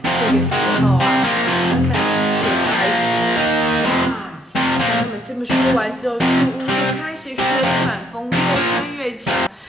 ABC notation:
X:1
M:4/4
L:1/8
Q:1/4=127
K:Fm
V:1 name="Distorted electric guitar" clef=bass
[F,,C,F,] [F,,C,] [A,,E,A,] [F,,C,] [C,G,C] [B,,F,B,] [F,,C,F,] [F,,C,] | [A,,E,A,]2 [F,,C,F,] [B,,F,B,]3 [E,B,E]2 | [F,,C,F,] z2 [F,,C,F,] [B,,F,B,] z2 [F,,C,F,] | z2 [F,,C,F,] z [C,G,C] z2 [C,G,C] |
[F,,C,F,] z2 [F,,C,F,] [B,,F,B,] z2 [F,,C,F,] |]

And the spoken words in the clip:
这个时候啊，他们就开始了。哇！当他们这么说完之后，树屋就开始旋转，风越吹越强，